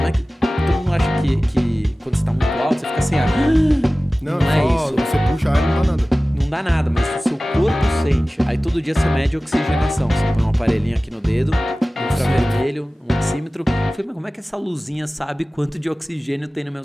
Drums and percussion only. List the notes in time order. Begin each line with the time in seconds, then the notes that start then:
0.01 closed hi-hat
0.14 kick, closed hi-hat
0.29 snare, closed hi-hat
0.43 snare
0.58 closed hi-hat
0.71 kick, open hi-hat
0.86 snare, closed hi-hat
0.99 kick, closed hi-hat
1.14 snare, closed hi-hat
1.28 kick, closed hi-hat
1.43 kick, snare, closed hi-hat
1.57 snare
1.72 closed hi-hat
1.84 kick, closed hi-hat
2.00 snare, closed hi-hat
2.13 kick, closed hi-hat
2.29 closed hi-hat
2.42 kick, closed hi-hat
2.57 closed hi-hat
2.71 snare
2.99 open hi-hat
3.14 closed hi-hat
3.27 kick, closed hi-hat
3.43 snare
3.55 kick, closed hi-hat
3.70 kick, snare, closed hi-hat
3.84 snare
4.12 kick, closed hi-hat
4.27 snare, closed hi-hat
4.40 kick, closed hi-hat
4.69 kick, closed hi-hat
4.84 snare, closed hi-hat
4.98 snare
5.13 closed hi-hat
5.26 kick, open hi-hat
5.41 closed hi-hat
5.55 kick, closed hi-hat
5.70 snare, closed hi-hat
5.83 kick, closed hi-hat
5.98 kick, snare, closed hi-hat
6.12 snare
6.40 kick, closed hi-hat
6.55 snare, closed hi-hat
6.69 kick, closed hi-hat
6.97 kick, closed hi-hat
7.12 closed hi-hat
7.26 snare
7.41 closed hi-hat
7.54 open hi-hat
7.69 closed hi-hat
7.83 kick, closed hi-hat
7.98 snare, closed hi-hat
8.11 kick, closed hi-hat
8.27 snare, closed hi-hat
8.40 snare
8.68 kick, snare, closed hi-hat
8.83 snare, closed hi-hat
8.96 kick, closed hi-hat
9.25 kick, closed hi-hat
9.40 snare, closed hi-hat
9.54 snare
9.69 closed hi-hat
9.82 kick, open hi-hat
9.97 snare, closed hi-hat
10.10 kick, closed hi-hat
10.26 snare, closed hi-hat
10.39 kick, closed hi-hat
10.54 kick, snare, closed hi-hat
10.68 snare
10.96 kick, closed hi-hat
11.11 snare, closed hi-hat
11.24 kick, closed hi-hat
11.53 kick, closed hi-hat
11.68 closed hi-hat
11.81 snare
11.96 closed hi-hat
12.10 open hi-hat
12.24 closed hi-hat
12.38 kick, snare, crash
13.10 kick, snare
13.67 kick, snare, crash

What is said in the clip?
Não é que, todo mundo acha que, que quando você está muito alto, você fica sem ar. Não, Não é isso. Você puxa ar e não dá nada. Não dá nada, mas o seu corpo sente. Aí todo dia você mede a oxigenação. Você põe um aparelhinho aqui no dedo, um infravermelho, um oxímetro. Eu falei, mas como é que essa luzinha sabe quanto de oxigênio tem no meu